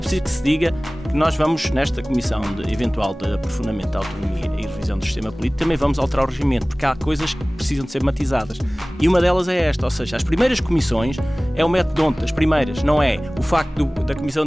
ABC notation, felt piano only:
X:1
M:4/4
L:1/8
Q:1/4=151
K:F#dor
V:1 name="Felt piano"
[Cc] [B,B] [Cc] [Dd]2 [Ee] [Dd] [Cc] | [Cc] [B,B] [Cc] [Dd]2 [Ee] [Dd] [Cc] | [Cc] [B,B] [Cc] [Dd]2 [Ee] [Dd] [Cc] | z8 |
z8 | z8 | z8 | [Cc] [B,B] [Cc] [Dd]2 [Ee] [Dd] [B,B] |
[Cc] [B,B] [Cc] [Dd]2 [Ee] [Dd] [Cc] |]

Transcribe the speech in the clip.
preciso que se diga que nós vamos, nesta comissão de, eventual de aprofundamento da autonomia e revisão do sistema político, também vamos alterar o regimento, porque há coisas que precisam de ser matizadas. E uma delas é esta, ou seja, as primeiras comissões é o método onde, as primeiras, não é o facto do, da comissão